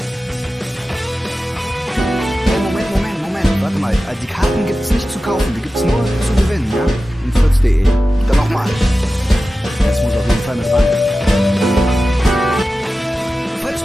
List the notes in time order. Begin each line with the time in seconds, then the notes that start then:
1.97 C2 B3 D4 E4 G4, brush sweep, kick, snare
2.46 D2 B3 D4 E4 G4, kick, snare, hi-hat pedal
2.79 muted upright bass stroke, snare
2.95 E2, brush sweep, kick, snare
3.44 G2, kick, snare, hi-hat pedal
3.93 F2, brush sweep, kick, snare
4.42 D#2 C4 D#4 F4 G#4, kick, snare, hi-hat pedal
4.90 C#2, brush sweep, kick, snare
5.25 C4 D#4 F4 G#4
5.39 C2, kick, snare, hi-hat pedal
5.74 C4 D4 F4 G#4
5.88 A#1, brush sweep, kick, snare
6.05 snare
6.21 snare
6.37 D2, kick, snare, hi-hat pedal
6.70 C4 D4 F4 G#4, snare
6.87 A#1, brush sweep, kick, snare
7.35 F1, kick, snare, hi-hat pedal
7.84 G1 B3 D4 F4 A4, brush sweep, kick, snare
8.32 A1, kick, snare, hi-hat pedal
8.66 snare
8.81 B1, brush sweep, kick, snare
9.29 D2, kick, snare, hi-hat pedal
9.64 snare
9.80 C2 D5, brush sweep, kick, snare
10.16 B4
10.29 E2, kick, snare, hi-hat pedal
10.63 D5
10.78 B2, brush sweep, kick, snare
11.12 E5
11.27 G2 D5, kick, snare, hi-hat pedal
11.60 B3 D4 F4 A4 C5, snare
11.76 B1 B3 D4 F4 A4, brush sweep, kick, snare
12.24 D2 B3 D4 F4 G4 A4, kick, snare, hi-hat pedal
12.58 A4, snare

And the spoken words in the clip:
Ey, Moment, Moment, Moment. Warte mal. Also die Karten gibt's nicht zu kaufen, die gibt's nur zu gewinnen, ja? Und fritz.de. Dann nochmal. Das muss auf jeden Fall mit rein. Fritz